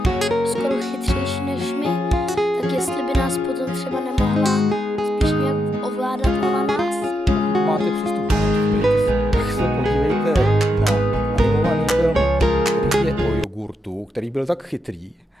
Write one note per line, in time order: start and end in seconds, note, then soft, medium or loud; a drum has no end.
0.05 0.57 F#2 medium
0.05 0.57 C#3 medium
0.05 0.55 F#3 medium
0.05 0.56 A#3 medium
0.05 0.58 C#4 medium
0.05 0.21 F#4 medium
0.05 0.57 F#4 medium
0.05 kick loud
0.21 0.30 G#4 medium
0.31 0.54 A#4 medium
0.55 1.07 F#3 soft
0.55 1.07 A#3 medium
0.55 1.08 C#4 medium
0.55 1.08 F#4 medium
0.55 0.70 A#4 medium
0.71 0.81 G#4 medium
0.81 1.34 F#4 medium
1.08 1.60 F#2 medium
1.08 1.60 C#3 medium
1.08 1.58 F#3 medium
1.08 1.59 A#3 medium
1.08 1.60 C#4 medium
1.08 1.60 F#4 medium
1.08 kick medium
1.59 1.85 F#3 medium
1.59 1.85 A#3 medium
1.59 1.84 C#4 medium
1.59 1.84 F#4 medium
1.84 2.61 F3 soft
1.84 2.62 C#4 medium
1.84 2.63 F4 medium
1.84 2.64 G#4 medium
2.11 2.28 F4 medium
2.11 kick medium
2.28 2.37 F#4 medium
2.37 2.62 G#4 medium
2.62 2.88 F3 soft
2.62 2.89 C#4 medium
2.62 2.88 F4 medium
2.62 2.78 G#4 loud
2.62 2.87 G#4 medium
2.78 2.87 F#4 medium
2.88 3.14 C#4 soft
2.88 3.36 F4 medium
2.88 3.14 F4 soft
2.88 3.14 G#4 soft
3.15 3.66 F3 medium
3.15 3.66 C#4 medium
3.15 3.67 F4 medium
3.15 3.69 G#4 medium
3.15 kick medium
3.67 3.92 F3 medium
3.67 3.92 C#4 medium
3.67 3.91 F4 medium
3.67 3.90 G#4 medium
3.91 4.18 C#4 soft
3.91 4.18 F4 soft
3.91 4.17 G#4 soft
4.18 4.70 G#2 medium
4.18 4.70 D#3 medium
4.18 4.69 G#3 medium
4.18 4.69 B3 medium
4.18 4.70 D#4 medium
4.18 4.35 D#4 medium
4.18 4.71 G#4 medium
4.18 kick medium
4.36 4.45 D#4 medium
4.45 4.71 F#4 medium
4.69 5.20 G#3 medium
4.69 5.20 B3 medium
4.69 5.20 D#4 medium
4.69 5.21 G#4 medium
4.69 4.97 G#4 medium
4.98 5.23 G#4 medium
5.20 5.72 G#2 medium
5.20 5.72 D#3 medium
5.20 5.72 G#3 medium
5.20 5.72 B3 medium
5.20 5.73 D#4 medium
5.20 5.96 D#4 medium
5.20 5.74 G#4 medium
5.20 kick loud
5.72 6.24 G#3 medium
5.72 6.24 B3 medium
5.72 6.24 D#4 medium
5.72 6.25 G#4 medium
6.23 6.75 C#3 medium
6.23 6.75 G#3 medium
6.23 6.75 C#4 medium
6.23 6.75 F4 medium
6.23 6.41 F4 medium
6.23 6.77 G#4 medium
6.23 kick medium
6.43 6.68 F#4 medium
6.69 6.77 G#4 medium
6.76 7.01 G#3 soft
6.76 7.02 C#4 soft
6.76 7.02 F4 soft
6.76 7.03 F4 medium
6.76 7.00 G#4 medium
7.02 7.26 C#4 soft
7.02 7.27 F4 soft
7.02 8.02 F4 medium
7.02 7.27 G#4 soft
7.26 7.78 C#3 medium
7.26 7.77 G#3 medium
7.26 7.77 C#4 medium
7.26 7.77 F4 medium
7.26 7.79 G#4 medium
7.26 kick medium
7.55 7.80 F#4 medium
7.77 8.29 G#3 medium
7.77 8.30 C#4 medium
7.77 8.30 F4 medium
7.77 8.30 G#4 medium
7.77 8.06 G#4 medium
8.06 8.31 F4 medium
8.29 8.51 G#1 medium
8.29 8.81 G#2 medium
8.29 8.81 D#3 medium
8.29 8.55 D#3 medium
8.29 8.80 G#3 medium
8.29 8.80 B3 medium
8.29 8.80 D#4 medium
8.29 8.82 G#4 medium
8.29 8.84 G#4 medium
8.29 kick medium
8.29 crash medium
8.56 9.06 D#3 medium
8.71 9.01 G#1 medium
8.80 9.07 G#3 soft
8.80 9.07 B3 soft
8.80 9.32 B3 medium
8.80 9.06 D#4 medium
8.80 9.06 G#4 medium
8.80 9.33 B4 medium
9.07 9.33 A#1 medium
9.07 10.09 D#3 medium
9.07 9.31 G#3 soft
9.07 9.32 B3 soft
9.07 9.33 D#4 soft
9.07 9.33 G#4 soft
9.32 9.54 G#1 loud
9.32 9.58 G#3 medium
9.32 9.57 B3 medium
9.32 9.83 B3 medium
9.32 9.57 D#4 medium
9.32 9.56 G#4 medium
9.32 9.41 A#4 medium
9.32 kick loud
9.57 10.01 B1 medium
9.57 10.11 G#3 soft
9.57 10.10 B3 soft
9.57 10.09 D#4 soft
9.57 11.63 D#4 medium
9.57 9.84 F#4 medium
9.57 10.09 G#4 soft
9.84 10.86 B3 medium
9.84 10.12 G#4 medium
10.09 10.35 D#3 medium
10.09 10.35 G#3 soft
10.09 10.35 B3 soft
10.09 10.35 D#4 soft
10.09 10.37 F#4 medium
10.09 10.35 G#4 medium
10.36 10.57 G#1 loud
10.36 10.87 G#2 medium
10.36 10.60 D#3 medium
10.36 10.87 D#3 medium
10.36 10.87 G#3 medium
10.36 10.87 B3 medium
10.36 10.88 D#4 medium
10.36 10.89 G#4 medium
10.36 10.87 G#4 medium
10.36 kick medium
10.61 11.11 D#3 medium
10.61 clap medium
10.77 11.07 G#1 medium
10.87 11.13 G#3 soft
10.87 11.37 B3 medium
10.87 11.14 B3 medium
10.87 11.13 D#4 medium
10.87 11.12 G#4 medium
10.87 11.39 B4 medium
10.87 clap loud
11.13 11.34 A#1 medium
11.13 12.15 D#3 soft
11.13 11.37 G#3 soft
11.13 11.38 B3 soft
11.13 11.39 D#4 soft
11.13 11.39 G#4 soft
11.38 11.60 G#1 medium
11.38 11.64 G#3 medium
11.38 11.88 B3 medium
11.38 11.64 B3 medium
11.38 11.63 D#4 medium
11.38 11.63 G#4 medium
11.38 11.64 A#4 medium
11.38 kick loud
11.64 12.06 B1 medium
11.64 12.40 G#3 soft
11.64 12.16 B3 soft
11.64 12.22 D#4 medium
11.64 12.16 D#4 soft
11.64 12.15 G#4 medium
11.64 11.90 A#4 medium
11.89 12.22 B3 medium
11.89 12.16 B4 medium
11.89 clap loud
12.15 12.58 C#2 medium
12.15 12.40 F3 medium
12.15 12.39 C#4 soft
12.15 12.40 F4 soft
12.15 12.40 G#4 medium
12.15 12.42 C#5 loud
12.40 12.92 C#3 medium
12.40 12.65 F3 medium
12.40 12.90 G#3 medium
12.40 12.92 C#4 medium
12.40 12.91 F4 medium
12.40 12.92 G#4 medium
12.40 12.94 A#4 medium
12.40 kick medium
12.66 13.17 F3 medium
12.66 clap medium
12.83 13.12 C#2 medium
12.91 13.18 G#3 medium
12.91 13.42 G#3 medium
12.91 13.18 C#4 medium
12.91 13.17 F4 medium
12.91 13.16 G#4 medium
12.91 13.01 G#4 loud
12.91 clap loud
13.17 13.40 C#2 medium
13.17 13.44 F3 medium
13.17 13.42 C#4 soft
13.17 13.43 F4 medium
13.17 13.44 G#4 medium